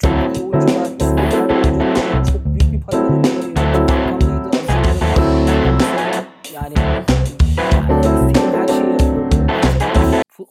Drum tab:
CC |----------------|----------------|x---------------|----------------|
HH |x-x-xxx-x-x-x-x-|x-x-xxx-x-x-xxo-|--x-xxx-x-x-xxo-|x-x-x-x-x-x-xxo-|
CP |----------------|----------------|----x-------x---|----x-------x---|
SD |----o-------o---|----o-------o---|----o-------o---|----o-------o---|
BD |o---------o---o-|o-------o-o---o-|o---------o---o-|o-------o-o---o-|